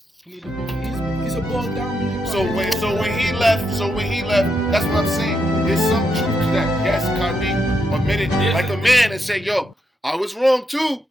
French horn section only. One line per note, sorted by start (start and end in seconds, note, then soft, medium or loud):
0.45 0.90 C4 medium
0.93 1.42 E4 medium
1.42 1.53 F#4 medium
1.64 2.36 G4 medium
2.38 2.85 A4 medium
2.87 4.07 A3 medium
4.32 4.76 B3 medium
4.79 5.28 D4 loud
5.29 5.77 E4 loud
5.77 5.93 A4 loud
5.95 6.11 G4 loud
6.11 6.27 F#4 loud
6.26 7.02 E4 loud
7.03 7.28 F#4 medium
7.28 8.04 G4 medium
8.32 8.53 G4 medium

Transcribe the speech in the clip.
He need the ball. He's he's a ball dominant guy. So He's when ball so when he dominant left, so when he left, that's what I'm saying. There's some truth to that. Yes, Kyrie admitted There's like a- a man and said, "Yo, I was wrong too."